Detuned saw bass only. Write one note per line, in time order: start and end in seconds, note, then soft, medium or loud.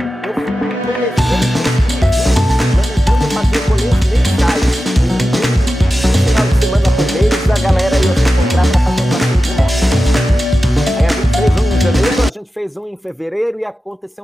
1.18 1.27 B1 loud
2.02 2.09 F#2 medium
2.13 2.23 B1 soft
2.26 2.33 B1 medium
2.36 2.45 F#2 medium
2.49 2.56 B1 medium
2.73 2.80 B1 medium
3.07 3.16 B1 loud
3.92 3.98 F#2 medium
4.15 4.22 B1 medium
4.25 4.34 F#2 medium
4.38 4.45 B1 medium
4.62 4.69 B1 medium
4.96 5.05 B1 loud
5.80 5.87 F#2 medium
5.91 6.01 B1 soft
6.04 6.11 B1 medium
6.14 6.23 F#2 medium
6.28 6.35 B1 medium
6.52 6.58 B1 medium
6.85 6.94 B1 loud
7.69 7.76 F#2 medium
7.93 8.00 B1 medium
8.03 8.12 F#2 medium
8.17 8.42 B1 medium
8.40 8.52 B2 loud
8.50 8.67 D2 loud
8.74 8.83 B1 loud
9.59 9.65 F#2 medium
9.68 9.79 B1 soft
9.82 9.89 B1 medium
9.92 10.01 F#2 medium
10.05 10.12 B1 medium
10.29 10.36 B1 medium
10.64 10.72 B1 loud
11.47 11.54 F#2 medium
11.71 11.78 B1 medium
11.81 11.90 F#2 medium
11.95 12.01 B1 medium
12.18 12.25 B1 medium